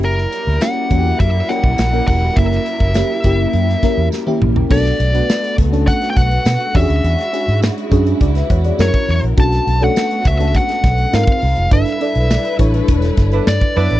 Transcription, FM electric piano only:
\new Staff \with { instrumentName = "FM electric piano" } { \time 4/4 \key b \minor \tempo 4 = 103 << { r1 | r1 | r1 | r2 <gis' d''>16 <b' e''>16 <cis'' fis''>16 <gis' d''>8 r8. |
r1 | r1 | } \\ { <ais cis' e' g'>8. r16 <ais cis' e' g'>16 r16 <ais cis' e' fis' g'>8. r16 <ais cis' e' g'>8 r16 <ais cis' e' ais'>8 r16 | <ais cis' e' g' ais'>8. r16 <ais cis' e' g'>16 r16 <ais cis' e' g'>8. r16 <ais cis' e' ais'>8 r16 <ais cis' e' g'>8 r16 | <b d' fis' a'>8 r16 <b d' fis' b'>8. r16 <cis' d' fis' a'>4. r16 <cis' d' fis' g' gis'>8~ | <cis' d' fis' g' gis'>16 r16 <cis' d' fis' gis'>8. r16 <cis' d' fis' gis'>4. <cis' e' fis' ais'>8. r16 |
<cis' d' fis' a'>8 r16 <cis' d' fis' a'>8. r16 <cis' d' fis' a'>4~ <cis' d' fis' a'>16 <bis dis' eis' ais'>8. r16 | <d' e' a' b'>16 r16 <d' e' a' d''>8. r16 <d' e' a' cis''>4. r4 | } >> }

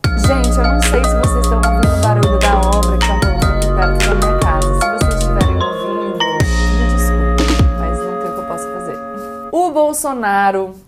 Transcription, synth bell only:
\new Staff \with { instrumentName = "Synth bell" } { \time 4/4 \key bes \minor \tempo 4 = 151 <f'' f'''>8 <ees'' ees'''>4 <f'' f'''>4 <ees'' ees'''>8 <des'' des'''>4 | <f'' f'''>8 <ees'' ees'''>4 <des'' des'''>8 <c'' c'''>4. <bes'' bes'''>8 | <f'' f'''>8 <ees'' ees'''>4 <f'' f'''>4 <ees'' ees'''>8 <des'' des'''>4 | <f'' f'''>8 <ees'' ees'''>4 <des'' des'''>8 <c'' c'''>4. <bes'' bes'''>8 |
bes'''2. r4 | r1 | }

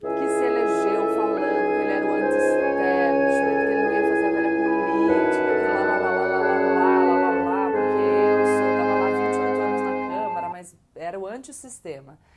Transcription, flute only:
\new Staff \with { instrumentName = "Flute" } { \time 6/8 \key cis \minor \tempo 4. = 45 gis''4. gis''4. | gis''4. gis''4. | a''4 r8 a''4. | gis''4. fis''8 gis''8 a''8 | }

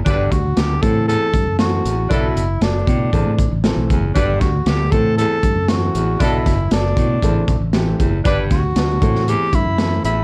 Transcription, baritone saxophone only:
\new Staff \with { instrumentName = "Baritone saxophone" } { \clef bass \time 4/4 \key a \dorian \tempo 4 = 117 g,8. r8. a,8 e,8 r4 e,8 | b,8. r8. a,8 e,8 r4 e,8 | g,8. r8. a,8 e,8 r4 e,8 | b,8. r8. a,8 e,8 r4 e,8 |
g,8. r8. a,8 e,8 r4 e,8 | }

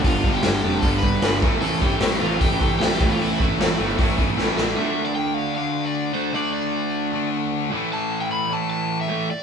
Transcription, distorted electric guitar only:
\new Staff \with { instrumentName = "Distorted electric guitar" } { \clef bass \time 4/4 \key d \dorian \tempo 4 = 152 <g, d g>8 <g, d g>8 <g, d g>8 <g, d g>8 <g, d g>8 <g, d g>8 <g, d g>8 <a, e a>8 | <a, e a>8 <a, e a>8 <a, e a>8 <a, e a>8 <a, e a>8 <a, e a>8 <a, e a>8 <a, e a>8 | <a, e a>8 <a, e a>8 <a, e a>8 <a, e a>8 <a, e a>8 <a, e a>8 <a, e a>8 <a, e a>8 | <d a d'>2 <d a d'>2 |
<d a d'>2 <d a d'>4. <a, e a>8~ | <a, e a>4. <a, e a>2 r8 | }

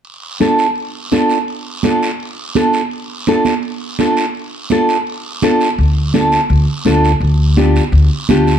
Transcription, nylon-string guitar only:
\new Staff \with { instrumentName = "Nylon-string guitar" } { \time 4/4 \key d \minor \tempo 4 = 168 r4 <d' f' a'>8 r4. <d' f' a'>8 r8 | r4 <d' f' a'>8 r4. <d' f' a'>8 r8 | r4 <d' f' a'>8 r4. <d' f' a'>8 r8 | r4 <d' f' a'>8 r4. <d' f' a'>8 r8 |
r4 <d' f' a'>8 r4. <d' f' a'>8 r8 | r4 <d' f' g'>8 r4. <d' f' g'>8 r8 | }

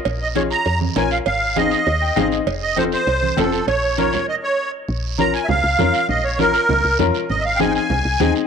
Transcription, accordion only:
\new Staff \with { instrumentName = "Accordion" } { \time 4/4 \key bes \minor \tempo 4 = 199 r8 ees''8 des''8 bes''4 r8 aes''8 f''8 | f''4 ees''2~ ees''8 r8 | r8 ees''8 c''8 c''4. a'4 | des''4 des''4 ees''8 des''4 r8 |
r4 bes''8 aes''8 <e'' f''>2 | ees''8 des''8 bes'2 r4 | ees''8 <e'' f''>8 <g'' aes''>8 <g'' aes''>2 r8 | }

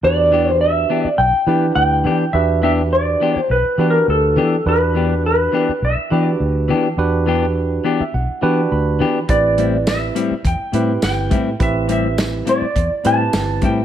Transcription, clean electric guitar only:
\new Staff \with { instrumentName = "Clean electric guitar" } { \time 4/4 \key e \minor \tempo 4 = 104 r8 <e b d' g'>8 r8 <e b d' g'>8 r8 <e b d' g'>8 r8 <e b d' g'>8 | r8 <e b d' g'>8 r8 <e b d' g'>8 r8 <e b d' g'>8 r8 <e b d' g'>8 | r8 <e b d' g'>8 r8 <e b d' g'>8 r8 <e b d' g'>8 r8 <e b d' g'>8 | r8 <e b d' g'>8 r8 <e b d' g'>8 r8 <e b d' g'>8 r8 <e b d' g'>8 |
r8 <a, g c' e'>8 r8 <a, g c' e'>8 r8 <a, g c' e'>8 r8 <a, g c' e'>8 | r8 <a, g c' e'>8 r8 <a, g c' e'>8 r8 <a, g c' e'>8 r8 <a, g c' e'>8 | }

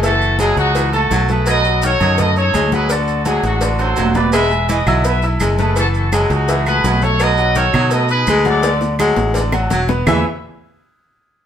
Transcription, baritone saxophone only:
\new Staff \with { instrumentName = "Baritone saxophone" } { \clef bass \time 4/4 \key e \major \tempo 4 = 168 gis4 gis2 fis4 | fis4 dis8 fis4. gis4~ | gis4 gis2 fis4 | gis4 e8 fis4. gis4~ |
gis4 gis2 fis4 | fis4 dis8 fis4. gis4~ | gis4 gis2 fis4 | e8 r2. r8 | }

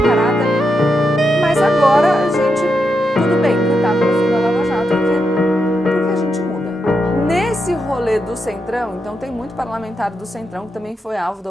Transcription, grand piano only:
<<
  \new Staff \with { instrumentName = "Grand piano" } { \time 4/4 \key ees \dorian \tempo 4 = 66 <aes c' d' bes'>4 <d aes bes'>4 <aes d' bes'>8 <aes d' f'>8 <aes d' c''>4 | <ges ees' bes'>4 <ges ees' c''>4 <ges ees' bes'>8 <ges ees' bes'>8 <ges ees' bes'>4 | <aes d' bes'>1 | }
  \new Staff \with { instrumentName = "Grand piano" } { \clef bass \time 4/4 \key ees \dorian <bes, f>4. r2 r8 | bes,4. r2 r8 | bes,,1 | }
>>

